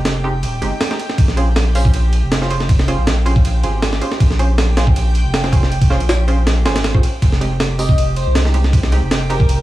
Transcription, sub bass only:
0.05 0.42 F1 medium
0.43 0.60 D#1 medium
0.62 0.71 G1 medium
1.18 2.21 A#1 loud
2.23 2.97 F1 medium
2.98 3.06 A#1 medium
3.07 3.62 A#1 medium
3.64 4.00 G#1 loud
4.21 5.23 A#1 loud
5.25 5.99 F1 medium
6.00 6.08 A#1 medium
6.09 6.64 A#1 medium
6.66 7.02 G#1 loud
7.22 8.25 F1 medium
8.27 9.01 C2 loud
9.02 9.10 F1 medium
9.11 9.62 F1 loud

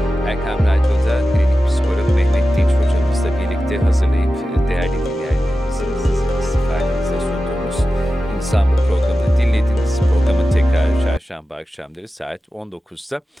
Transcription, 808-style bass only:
0.00 0.57 F1 loud
0.60 1.31 C2 loud
1.34 2.05 C2 loud
2.08 2.56 C2 loud
2.58 3.78 C2 loud
3.82 4.29 C2 loud
4.56 5.04 F1 loud
5.31 6.02 F1 loud
6.05 6.53 F1 loud
6.54 7.74 F1 loud
7.78 8.50 F1 loud
8.53 9.24 C2 loud
9.27 9.99 C2 loud
10.02 10.49 C2 loud
10.51 11.17 C2 loud

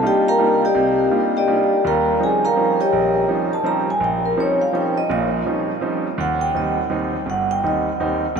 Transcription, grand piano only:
0.02 0.28 G3 medium
0.02 0.28 A#3 soft
0.02 0.28 D4 soft
0.02 0.28 D#4 medium
0.02 0.28 F4 medium
0.38 0.64 G3 medium
0.38 0.64 A#3 medium
0.38 0.64 D4 medium
0.38 0.64 D#4 medium
0.38 0.64 F4 medium
0.75 1.06 C2 medium
0.75 1.06 C3 medium
1.11 1.36 G3 soft
1.11 1.36 A#3 soft
1.11 1.36 D4 soft
1.11 1.36 D#4 soft
1.11 1.36 F4 medium
1.47 1.72 G3 medium
1.47 1.72 A#3 medium
1.47 1.72 D4 medium
1.47 1.73 D#4 medium
1.47 1.73 F4 medium
1.84 2.15 D#2 medium
1.84 2.15 G3 medium
2.20 2.45 F3 medium
2.20 2.44 G3 soft
2.20 2.45 C4 soft
2.20 2.45 C#4 soft
2.20 2.45 D#4 medium
2.56 2.81 F3 medium
2.56 2.81 G3 soft
2.56 2.81 C4 soft
2.56 2.81 C#4 medium
2.56 2.81 D#4 medium
2.93 3.24 A#1 medium
3.28 3.53 F3 medium
3.28 3.53 G3 soft
3.28 3.53 C4 soft
3.28 3.53 C#4 soft
3.28 3.54 D#4 medium
3.63 3.89 F3 medium
3.63 3.89 G3 medium
3.63 3.89 C4 medium
3.63 3.89 C#4 soft
3.63 3.89 D#4 medium
4.00 4.32 A#1 medium
4.36 4.61 F3 medium
4.36 4.62 G3 medium
4.36 4.62 C4 medium
4.36 4.62 C#4 soft
4.36 4.62 D#4 medium
4.72 4.98 F3 medium
4.72 4.98 G3 soft
4.72 4.98 C4 soft
4.72 4.98 C#4 medium
4.72 4.98 D#4 medium
5.09 5.41 A#1 medium
5.09 5.41 A#2 medium
5.46 5.70 F3 medium
5.46 5.70 G3 soft
5.46 5.71 C4 soft
5.46 5.70 C#4 soft
5.46 5.71 D#4 medium
5.81 6.06 F3 medium
5.81 6.06 G3 soft
5.81 6.06 C4 soft
5.81 6.06 C#4 soft
5.81 6.07 D#4 medium
6.18 6.49 D#2 medium
6.54 6.79 D#2 medium
6.54 6.79 G3 soft
6.54 6.79 C4 soft
6.54 6.79 D#4 medium
6.90 7.15 D#2 medium
6.90 7.15 G3 soft
6.90 7.15 C4 medium
6.90 7.15 D#4 medium
7.26 7.57 G1 medium
7.63 7.88 D#2 medium
7.63 7.88 G3 medium
7.63 7.88 C4 soft
7.63 7.88 D#4 medium
8.00 8.24 D#2 medium
8.00 8.24 G3 medium
8.00 8.24 C4 soft
8.00 8.24 D#4 medium
8.36 8.39 G1 medium

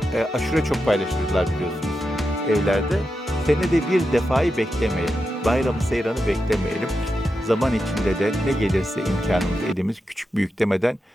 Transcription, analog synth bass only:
0.02 0.17 D2 loud
0.38 0.53 D2 medium
0.56 0.71 D2 medium
0.74 0.89 C2 loud
1.10 1.25 D2 medium
1.29 1.43 D2 medium
1.47 1.61 D2 loud
1.83 1.97 D2 loud
2.01 2.15 D2 medium
2.19 2.33 D2 loud
2.55 2.70 D2 medium
2.73 2.88 D2 medium
2.91 3.06 D2 loud
3.28 3.42 D2 loud
3.46 3.60 D2 medium
3.64 3.78 C2 loud
4.00 4.14 D2 medium
4.18 4.32 D2 medium
4.36 4.50 D2 loud
4.72 4.87 C2 medium
4.90 5.05 D2 medium
5.08 5.23 D2 loud
5.44 5.59 D2 medium
5.62 5.77 D2 medium
5.81 5.95 A1 loud
6.17 6.31 A1 medium
6.35 6.49 A1 medium
6.53 6.67 G1 loud
6.89 7.03 A1 medium
7.07 7.21 A1 medium
7.25 7.40 A1 loud
7.61 7.76 A1 medium
7.79 7.94 A1 medium
7.97 8.12 A1 loud
8.33 8.48 A1 medium
8.51 8.66 A1 medium
8.70 8.84 A1 loud
9.06 9.20 A1 loud
9.24 9.38 A1 medium
9.42 9.56 G1 loud

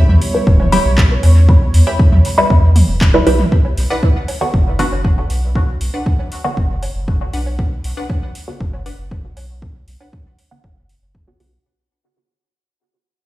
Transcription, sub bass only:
0.09 0.18 E2 loud
0.47 0.79 E1 medium
0.85 1.17 B1 loud
1.23 1.55 E2 medium
1.74 1.83 E2 loud
2.12 2.21 E2 loud
2.50 2.82 E2 loud
2.88 3.21 E1 medium
3.27 3.45 B1 loud
3.78 3.87 B1 medium
4.16 4.25 B1 medium
4.54 4.86 F#1 medium
4.92 5.24 F#1 medium
5.30 5.62 B1 medium
5.81 5.90 B1 medium
6.19 6.28 B1 medium
6.57 6.89 F#1 medium
6.95 7.27 F#1 medium
7.33 7.66 B1 medium
7.84 7.93 B1 medium
8.22 8.31 B1 medium
8.60 8.93 F#1 medium
8.99 9.31 F#1 medium
9.37 9.69 B1 medium
9.88 9.97 B1 medium
10.26 10.35 B1 medium
10.64 10.96 F#1 medium
11.02 11.34 F#1 medium
11.40 11.58 B1 medium

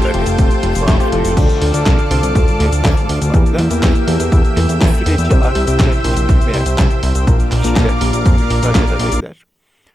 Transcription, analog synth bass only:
0.14 0.25 F1 loud
0.27 0.37 F1 medium
0.38 0.49 F1 loud
0.63 0.74 F1 loud
0.76 0.86 F1 medium
0.88 0.98 F1 medium
1.13 1.23 F1 medium
1.25 1.35 F1 medium
1.37 1.47 D2 loud
1.62 1.72 D2 loud
1.74 1.84 D2 medium
1.86 1.97 C2 loud
2.11 2.21 C2 loud
2.23 2.34 C2 medium
2.35 2.46 D2 loud
2.60 2.70 D2 loud
2.72 2.83 D2 medium
2.85 2.95 D2 loud
3.09 3.20 D2 medium
3.21 3.32 D2 medium
3.34 3.44 E2 loud
3.58 3.69 E2 medium
3.71 3.81 E2 medium
3.83 3.93 E2 loud
4.08 4.18 E2 loud
4.20 4.30 E2 medium
4.32 4.43 E2 loud
4.57 4.67 E2 loud
4.69 4.79 E2 medium
4.81 4.92 E2 medium
5.06 5.16 E2 medium
5.18 5.29 E2 medium
5.30 5.41 C2 loud
5.55 5.66 C2 loud
5.68 5.78 C2 medium
5.80 5.90 A#1 loud
6.04 6.15 A#1 loud
6.17 6.27 A#1 medium
6.29 6.39 C2 loud
6.54 6.64 C2 loud
6.66 6.76 C2 medium
6.78 6.88 C2 loud
7.03 7.13 C2 loud
7.15 7.25 C2 medium
7.27 7.38 A#1 loud
7.52 7.62 A#1 loud
7.64 7.75 A#1 medium
7.76 7.87 A#1 loud
8.01 8.12 A#1 loud
8.13 8.24 A#1 medium
8.26 8.36 F2 loud
8.50 8.61 A#1 loud
8.63 8.73 A#1 medium
8.75 8.85 A#1 loud
8.99 9.10 A#1 medium
9.12 9.21 A#1 medium

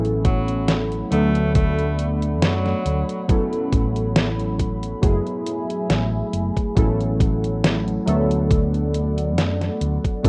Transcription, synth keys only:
0.00 1.03 F#3 medium
0.00 1.03 B3 medium
0.00 1.04 C#4 medium
0.00 1.04 E4 medium
0.00 1.05 A4 medium
1.10 3.20 F#3 medium
1.10 3.21 A3 medium
1.10 3.21 B3 medium
1.10 3.22 D4 medium
1.10 3.22 A4 loud
3.28 4.94 F#3 medium
3.28 4.95 B3 medium
3.28 4.95 C#4 medium
3.28 4.96 E4 medium
3.28 4.96 A4 medium
5.01 6.68 F#3 medium
5.01 6.69 A3 medium
5.01 6.69 B3 medium
5.01 6.69 E4 medium
5.01 6.70 G#4 medium
6.75 7.99 F#3 medium
6.75 7.99 B3 medium
6.75 7.99 C#4 medium
6.75 8.00 E4 medium
6.75 8.00 A4 medium
8.06 10.16 F#3 medium
8.06 10.16 A3 medium
8.06 10.17 B3 medium
8.06 10.17 D4 medium
8.06 10.17 A4 loud
10.23 10.28 F#3 medium
10.23 10.28 B3 medium
10.23 10.28 C#4 medium

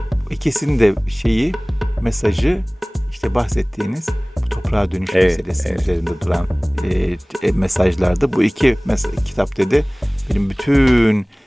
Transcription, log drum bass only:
0.12 0.47 F#1 loud
0.97 1.19 F#1 medium
1.25 1.70 F#1 medium
1.69 1.92 G#1 medium
1.97 2.20 F#1 medium
2.26 2.36 D#2 medium
2.38 2.73 G#1 loud
3.23 3.58 A#1 medium
4.37 4.59 A#1 medium
4.65 5.00 D#2 loud
5.50 5.72 C#2 medium
5.78 6.13 C#2 medium
6.22 6.45 D#2 medium
6.50 6.60 C#2 medium
6.63 7.21 C#2 medium
7.76 8.11 C#2 medium
8.89 9.12 F#1 loud
9.17 9.53 F#1 loud
10.02 10.25 F#1 medium
10.31 10.53 F#1 loud
10.75 10.85 G#1 medium

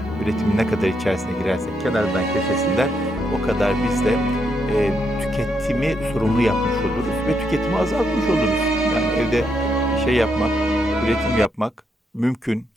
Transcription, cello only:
0.09 0.87 A3 loud
0.85 1.63 B3 medium
1.61 3.19 C#4 loud
3.17 4.71 B3 loud
4.72 5.47 G#3 loud
6.24 7.05 B3 loud
7.04 7.81 C#4 loud
7.80 9.38 D#4 loud
9.37 10.15 C#4 loud
10.16 10.95 D#4 loud
10.93 11.45 E4 loud

